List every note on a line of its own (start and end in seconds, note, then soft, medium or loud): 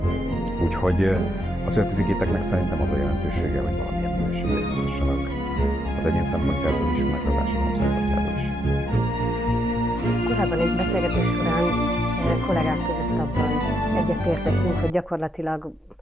0.02 0.14 F1 medium
0.02 4.48 F1 medium
0.02 0.10 F2 medium
0.02 0.20 F2 medium
0.02 4.44 C3 medium
0.02 4.44 F3 medium
0.02 0.29 G#3 soft
0.02 0.29 C4 medium
0.02 4.44 F4 medium
0.02 4.44 F4 soft
0.02 4.44 F5 medium
0.02 0.29 C6 medium
0.30 0.42 F1 soft
0.30 0.38 F2 soft
0.30 0.48 F3 medium
0.30 0.40 G#3 soft
0.30 0.86 A#3 medium
0.30 0.86 A#5 medium
0.30 0.86 A#5 soft
0.58 0.70 F1 soft
0.58 0.66 F2 soft
0.58 0.75 F2 medium
0.58 0.67 G#3 soft
0.85 1.03 F2 medium
0.85 1.13 G#3 soft
0.85 1.13 G#3 medium
0.85 1.14 G#5 soft
0.85 1.15 G#5 medium
1.13 1.25 F1 medium
1.13 1.31 F2 medium
1.13 1.22 F2 medium
1.13 1.41 G3 medium
1.13 1.42 G3 medium
1.13 1.40 G#3 medium
1.13 1.42 G5 medium
1.42 1.58 F2 medium
1.42 1.97 F3 medium
1.42 1.96 F3 medium
1.42 1.96 F5 medium
1.42 1.98 F5 medium
1.69 1.86 F3 medium
1.96 2.08 F1 soft
1.96 2.06 F2 soft
1.96 2.14 F3 medium
1.96 2.06 G#3 soft
1.96 2.24 A#3 medium
1.96 2.25 A#3 medium
1.96 2.24 A#5 medium
1.96 2.25 A#5 medium
2.23 2.36 F1 medium
2.23 2.42 F2 medium
2.23 2.33 F2 medium
2.23 2.79 G#3 medium
2.23 2.79 G#3 soft
2.23 2.51 G#3 medium
2.23 2.80 G#5 medium
2.23 2.80 G#5 soft
2.53 2.64 F1 soft
2.53 2.61 F2 soft
2.53 2.70 F3 medium
2.53 2.61 G#3 soft
2.80 2.92 F1 soft
2.80 2.88 F2 soft
2.80 2.97 F2 medium
2.80 3.35 G3 medium
2.80 3.37 G3 medium
2.80 2.89 G#3 soft
2.80 3.36 G5 medium
3.08 3.25 F2 medium
3.35 3.47 F1 medium
3.35 3.52 F2 medium
3.35 3.44 F2 medium
3.35 4.45 F3 medium
3.35 4.47 F3 medium
3.35 3.62 G#3 medium
3.35 4.47 F5 medium
3.35 4.48 F5 medium
3.63 3.80 F2 medium
3.91 4.08 F3 medium
4.18 4.30 F1 soft
4.18 4.27 F2 soft
4.18 4.35 F3 medium
4.18 4.27 G#3 soft
4.46 4.63 C#2 medium
4.46 8.93 C#2 medium
4.46 4.55 C#2 medium
4.46 4.58 C#2 medium
4.46 8.92 F3 medium
4.46 8.88 G#3 medium
4.46 4.74 G#3 medium
4.46 4.75 D#4 medium
4.46 4.74 D#4 medium
4.46 8.88 F4 medium
4.46 8.88 F5 medium
4.46 4.74 D#6 medium
4.74 4.83 C#2 soft
4.74 4.87 C#2 soft
4.74 4.91 C#3 medium
4.74 4.84 G#3 soft
4.74 5.30 C#4 medium
4.74 5.30 C#6 medium
4.74 5.31 C#6 medium
5.02 5.19 C#2 medium
5.02 5.10 C#2 soft
5.02 5.14 C#2 soft
5.02 5.12 G#3 soft
5.30 5.47 C#2 medium
5.30 5.59 B3 medium
5.30 5.58 B5 medium
5.58 5.69 C#2 medium
5.58 5.66 C#2 medium
5.58 5.75 C#2 medium
5.58 5.84 G#3 medium
5.58 5.86 A#3 medium
5.58 5.86 A#5 medium
5.58 5.87 A#5 medium
5.86 6.03 C#2 medium
5.86 6.42 G#3 medium
5.86 6.42 G#5 medium
6.14 6.31 C#3 medium
6.40 6.50 C#2 medium
6.40 6.53 C#2 soft
6.40 6.59 C#3 medium
6.40 6.50 G#3 medium
6.40 6.70 C#4 medium
6.40 6.68 C#6 medium
6.40 6.70 C#6 medium
6.69 6.77 C#2 medium
6.69 6.81 C#2 medium
6.69 6.86 C#2 medium
6.69 6.95 G#3 medium
6.69 7.25 B3 medium
6.69 7.26 B3 medium
6.69 7.25 B5 medium
6.69 7.26 B5 medium
6.97 7.05 C#2 soft
6.97 7.09 C#2 medium
6.97 7.14 C#3 medium
6.97 7.06 G#3 soft
7.24 7.32 C#2 medium
7.24 7.36 C#2 medium
7.24 7.42 C#2 medium
7.24 7.33 G#3 soft
7.24 7.81 A#3 medium
7.24 7.80 A#5 medium
7.24 7.81 A#5 medium
7.53 7.70 C#2 medium
7.80 7.88 C#2 medium
7.80 7.92 C#2 medium
7.80 7.98 C#2 medium
7.80 8.06 G#3 medium
7.80 8.63 G#3 medium
7.80 8.47 G#3 medium
7.80 8.62 G#5 medium
7.80 8.63 G#5 medium
8.08 8.25 C#2 medium
8.36 8.53 C#3 medium
8.63 8.72 C#2 medium
8.63 8.75 C#2 soft
8.63 8.81 C#3 medium
8.63 8.72 G#3 medium
8.63 8.91 G#3 medium
8.63 8.91 G#5 medium
8.90 13.38 A#1 medium
8.90 9.00 A#1 medium
8.90 9.03 A#1 medium
8.90 9.09 A#2 medium
8.90 13.33 F3 medium
8.90 9.17 A#3 medium
8.90 10.01 A#3 medium
8.90 10.03 A#3 medium
8.90 13.37 A#3 medium
8.90 13.32 D4 medium
8.90 13.33 F4 medium
8.90 13.35 D5 medium
8.90 10.00 A#5 medium
8.90 10.01 A#5 medium
9.20 9.28 A#1 soft
9.20 9.31 A#1 medium
9.20 9.36 A#3 medium
9.20 9.28 A#3 medium
9.47 9.56 A#1 medium
9.47 9.59 A#1 medium
9.47 9.64 A#2 medium
9.47 9.55 A#3 soft
9.76 9.92 A#2 medium
10.02 10.11 A#1 medium
10.02 10.14 A#1 medium
10.02 10.20 A#2 medium
10.02 10.29 A#3 medium
10.02 10.58 F4 medium
10.02 10.57 F4 medium
10.02 10.57 F6 loud
10.02 10.58 F6 medium
10.31 10.48 A#2 medium
10.59 10.75 A#3 medium
10.59 10.77 F4 medium
10.59 10.76 F4 medium
10.59 10.76 F6 loud
10.59 10.77 F6 medium
10.77 10.95 F4 medium
10.77 10.95 F6 medium
10.86 10.94 A#1 medium
10.86 10.98 A#1 soft
10.86 11.03 A#3 medium
10.86 10.95 A#3 medium
10.96 11.14 F4 medium
10.96 11.14 F6 medium
11.13 11.25 A#1 medium
11.13 11.22 A#1 medium
11.13 11.31 A#2 medium
11.13 11.40 A#3 medium
11.13 12.23 D4 medium
11.13 12.26 D4 medium
11.13 12.25 D6 medium
11.13 12.26 D6 medium
11.42 11.53 A#1 medium
11.42 11.50 A#1 soft
11.42 11.59 A#3 medium
11.42 11.51 A#3 soft
11.70 11.81 A#1 medium
11.70 11.78 A#1 medium
11.70 11.86 A#2 medium
11.70 11.79 A#3 medium
11.98 12.14 A#2 medium
12.24 12.33 A#1 medium
12.24 12.36 A#1 medium
12.24 12.42 A#2 medium
12.24 12.52 A#3 medium
12.24 12.81 C4 medium
12.24 12.80 C6 medium
12.24 12.79 C6 medium
12.53 12.70 A#2 medium
12.80 12.97 A#3 medium
12.80 13.09 A#3 medium
12.80 13.08 A#5 medium
13.08 13.16 A#1 medium
13.08 13.20 A#1 soft
13.08 13.25 A#3 medium
13.08 13.18 A#3 medium
13.35 13.47 G1 medium
13.35 13.44 G1 medium
13.35 14.90 G1 medium
13.35 13.53 G2 medium
13.35 14.90 G3 medium
13.35 14.90 B3 medium
13.35 13.62 B3 medium
13.35 14.90 D4 medium
13.35 14.90 D5 medium
13.35 13.62 B5 medium
13.63 13.75 G1 medium
13.63 13.72 G1 soft
13.63 13.81 G3 medium
13.63 14.19 A3 medium
13.63 14.20 A3 medium
13.63 13.72 B3 soft
13.63 14.19 A5 medium
13.63 14.20 A5 medium
13.92 14.03 G1 medium
13.92 14.00 G1 medium
13.92 14.08 G2 medium
13.92 14.00 B3 soft
14.19 14.36 G2 medium
14.19 14.47 G3 medium
14.19 14.48 G3 medium
14.19 14.46 G5 medium
14.19 14.47 G5 medium
14.46 14.58 G1 medium
14.46 14.55 G1 medium
14.46 14.64 G2 medium
14.46 14.74 F#3 medium
14.46 14.75 F#3 medium
14.46 14.73 B3 medium
14.46 14.75 F#5 medium
14.75 14.90 G2 medium
14.75 14.90 E3 medium
14.75 14.90 E5 medium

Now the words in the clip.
Úgyhogy a certifikéteknek szerintem az a jelentősége, hogy valamilyen minőséget mutassanak az egyén szempontjából is, meg a társadalom szempontjából is. Korábban egy beszélgetés során kollégák között abban egyetértettünk, hogy gyakorlatilag